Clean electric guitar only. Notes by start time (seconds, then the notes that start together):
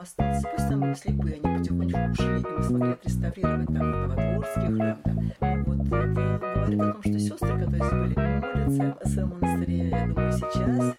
0.18 G#4 B4 F5
0.43 G#4 B4 F5
0.57 G#4 B4 F5
0.69 muted clean electric guitar stroke
0.82 G#4 B4 F5
0.94 muted clean electric guitar stroke
1.08 muted clean electric guitar stroke
1.19 muted clean electric guitar stroke
1.32 muted clean electric guitar stroke
1.44 G#4 B4 G#5
1.57 muted clean electric guitar stroke
1.82 muted clean electric guitar stroke
1.93 G#4 B4 F5
2.06 muted clean electric guitar stroke
2.18 F#4 A#4 D#5
2.44 F#4 A#4 D#5
2.56 F#4 A#4 D#5
2.68 muted clean electric guitar stroke
2.81 F#4 A#4 D#5
2.93 muted clean electric guitar stroke
3.06 muted clean electric guitar stroke
3.31 muted clean electric guitar stroke
3.43 F#4 A#4 D#5
3.56 muted clean electric guitar stroke
3.67 muted clean electric guitar stroke
3.80 F#4 A#4 D#5
3.92 F#4 A#4 D#5
4.05 muted clean electric guitar stroke
4.17 G#4 C#5 E5
4.42 G#4 C#5 E5
4.55 G#4 C#5 E5
4.67 muted clean electric guitar stroke
4.80 G#4 C#5 E5
4.92 muted clean electric guitar stroke
5.05 muted clean electric guitar stroke
5.17 muted clean electric guitar stroke
5.30 muted clean electric guitar stroke
5.42 G#4 C#5 F#5
5.55 muted clean electric guitar stroke
5.80 muted clean electric guitar stroke
5.91 F#4 B4 D#5
6.05 muted clean electric guitar stroke
6.16 F#4 B4 D#5
6.41 F#4 B4 D#5
6.54 F#4 B4 D#5
6.67 muted clean electric guitar stroke
6.79 F#4 B4 D#5
6.92 muted clean electric guitar stroke
7.05 muted clean electric guitar stroke
7.30 muted clean electric guitar stroke
7.41 F#4 B4 D#5
7.55 muted clean electric guitar stroke
7.67 muted clean electric guitar stroke
7.80 F#4 B4 D#5
7.91 F#4 B4 D#5
8.17 G#4 B4 F5
8.42 G#4 B4 F5
8.55 G#4 B4 F5
8.67 muted clean electric guitar stroke
8.80 G#4 B4 F5
8.92 muted clean electric guitar stroke
9.05 muted clean electric guitar stroke
9.17 muted clean electric guitar stroke
9.31 muted clean electric guitar stroke
9.42 G#4 B4 G#5
9.55 muted clean electric guitar stroke
9.80 muted clean electric guitar stroke
9.92 G#4 B4 F5
10.05 muted clean electric guitar stroke
10.16 F#4 A#4 D#5
10.41 F#4 A#4 D#5
10.54 F#4 A#4 D#5
10.66 muted clean electric guitar stroke
10.79 F#4 A#4 D#5
10.91 muted clean electric guitar stroke